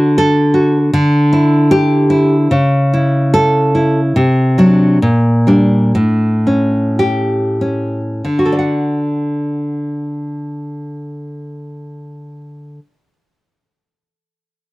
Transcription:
nylon-string guitar
Already playing: D3 F#4
0.18 A4
0.54 F#4
0.93 D3
1.33 E4
1.71 G4
2.10 E4
2.51 C#3
2.93 E4
3.34 A4
3.75 E4
4.16 C3
4.58 F#3 D4
5.02 A#2
5.47 G3 D4
5.95 A2
6.47 C#4
6.99 G4
7.61 C#4
8.25 D3
8.39 F#4
8.46 A4
8.52 D5
8.59 F#5

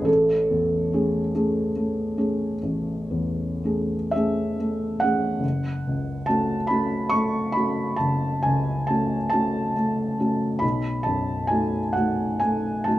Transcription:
felt piano
Already playing: G#3 G#4
0.01 A1 A4
0.51 E2
0.93 A3 C#4 G#4
1.35 A3 C#4 G#4
1.76 A3
2.17 A3 C#4 G#4
2.63 A1
3.11 E2
3.64 A3 C#4 G#4
4.11 E5
4.16 A3 C#4 G#4
4.60 A3
5.00 A3 C#4 F#5
5.04 G#4
5.39 F#1
5.87 C#2
6.26 A3 C#4 F#4 A5
6.67 A3 C#4 F#4 B5
7.09 A3 C#6
7.52 A3 C#4 B5
7.56 F#4
7.96 F#1 A5
8.43 C#2 G#5
8.87 A3 C#4 F#4 A5
9.30 A3 C#4 A5
9.34 F#4
9.76 A3
10.19 A3 C#4 F#4
10.59 B1 B5
11.03 F#2 A5
11.47 A3 D#4 F#4 G#5
11.93 A3 D#4 F#5
11.97 F#4
12.40 A3 G#5
12.84 A3 A5
12.88 D#4 F#4

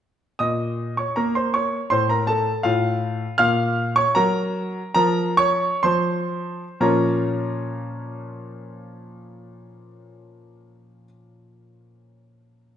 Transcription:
grand piano
0.39 A#2 D#5 D#6
0.97 C#5 C#6
1.16 A#3 A#4 A#5
1.35 C5 C6
1.54 C#5 C#6
1.90 A2 C5 C6
2.09 A#4 A#5
2.27 A4 A5
2.63 A2 F4 F5
3.38 A#2 F5 F6
3.96 C#5 C#6
4.15 F#3 A#4 A#5
4.94 F3 A#4 A#5
5.37 C#5 C#6
5.83 F3 C5 C6
6.80 A#2 F3 C#4 F4 A#4 C#5 A#5

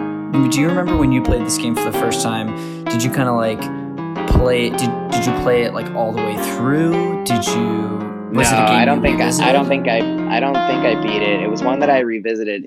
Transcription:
hollow-body jazz guitar
Already playing: G#2 D#3 A#3 D#4 G#4
0.33 D#3 D#4
0.57 C4
0.69 C#4
0.86 G#2 D#4
1.24 A#3
1.40 D#3
1.77 G#4
1.93 C3 E3 A#3 C#4 G4
2.48 E3
2.87 E4
3.04 G2
3.44 A#3
3.59 C#3
3.98 E3
4.16 F2 F3 G#3 D#4 G4
4.71 C3 G4
5.09 C#3 F4
5.26 D3 F#3 C4 D4 F#4
5.81 F3
6.18 F#3 G#4
6.35 G2 G3 A#3 C#4 F4
6.92 G3 G4
7.30 F4
7.46 F#2 F#3 G#3 E4 G#4
8.00 G#2
8.38 F#2 A#4
8.56 F2 F3 G#3 D#4 G#4
9.07 F3 D#4
9.43 C#4
9.64 C3
10.00 D#4
10.18 F3
10.54 F4
10.71 D#3 F#3 C#4 D#4
11.08 D#4
11.25 F#3
11.62 C#4
11.80 G#2 D#3 C4

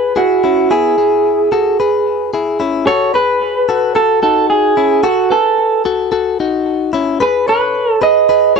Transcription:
clean electric guitar
Already playing: G#4 B4
0.16 E4 F#4 G#4
0.44 C#4 E4
0.71 B3 E4 G#4
0.98 E4 G#4
1.52 F#4 A4
1.80 G#4 B4
2.33 E4 G#4
2.60 C#4 E4
2.87 F#4 A4 C#5
3.14 G#4 B4
3.69 F#4 A4
3.95 F#4 A4
4.23 D#4 F#4 A4
4.50 G#4
4.77 C#4 E4
5.03 F#4 A4
5.30 A4 B4 G#5
5.85 F#4 A4
6.12 F#4 A4
6.40 D#4 F#4
6.93 C#4 E4
7.20 G#4 B4
7.48 A4 B4 C#5
7.92 A4
8.02 G#4 B4 D#5
8.29 G#4 B4
8.56 G#4 C#5

